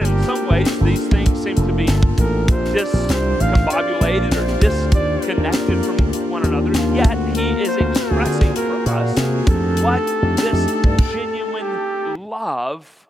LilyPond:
<<
  \new Staff \with { instrumentName = "Flugelhorn" } { \time 4/4 \key bes \major \tempo 4 = 99 g'4 r2 a'8 bes'8 | c''8 d''8 c''8 f''8 d''4 c''8 c''8 | d''8 bes'2 r8 f'8 fis'8 | ais'8 c''8 aes'4 ais'8 fis'8 aes'8 a'8~ |
a'2. g'4 | }
  \new Staff \with { instrumentName = "Tine electric piano" } { \time 4/4 \key bes \major <bes d' f' a''>8. <bes d' f' a'>8 <bes d' f' a'>8. <bes d' f' a'>8 <bes d' f' a'>8. <bes d' f' a'>8. | <c' d' f' g'>8. <c' d' f' g'>8 <c' d' f' g'>8. <c' d' f' g'>8 <c' d' f' bes'>8. <c' d' f' g'>8. | <bes d' f' g'>8. <bes d' f' g'>8 <bes d' f' g'>8. <bes d' f' g'>8 <bes d' f' g'>8. <bes d' f' g'>16 <ais c' fis' eis''>8~ | <ais c' fis' eis''>8. <ais c' eis' fis'>8 <ais c' eis' fis'>8. <ais c' eis' fis'>8 <ais c' fis' eis''>8. <ais c' eis' fis'>16 <a d' ees' g'>8~ |
<a d' ees' g'>8. <a d' ees' g'>8 <a d' ees' g'>8. r2 | }
  \new Staff \with { instrumentName = "Slap bass" } { \clef bass \time 4/4 \key bes \major g,,8 r16 g,,16 r16 g,,16 r16 a,,16 r8 f,,8 g,,8 a,,8 | bes,,8 r16 bes,,16 c,8 a,,8 r8 bes,,8 bes,,8 d,8 | ees,8 r16 ees,16 r16 f,16 r16 d,16 r8 ees,8 ees,8 d,8~ | d,8 r16 d,16 r16 d,16 d8 r8 ais,8 c8 f,8~ |
f,8 r16 f,16 r16 f,16 r16 g,16 r2 | }
  \new DrumStaff \with { instrumentName = "Drums" } \drummode { \time 4/4 hh16 sn16 hh8 <hh sn>8 hh16 bd16 <hh bd>8 hh8 <hh sn>16 bd16 <hh bd>8 | <hh bd>16 sn16 hh8 <hh sn>8 hh16 <bd sn>16 hh8 hh8 <hh sn>16 sn16 <hh bd>8 | <hh bd>8 hh8 <hh sn>8 hh16 bd16 hh8 hh8 <hh sn>8 <hh bd>8 | hh8 hh8 <hh sn>8 hh16 <bd sn>16 hh8 hh8 <hh sn>8 <hh bd>8 |
hh8 hh8 <hh sn>8 hh16 bd16 <cymc bd>4 r4 | }
>>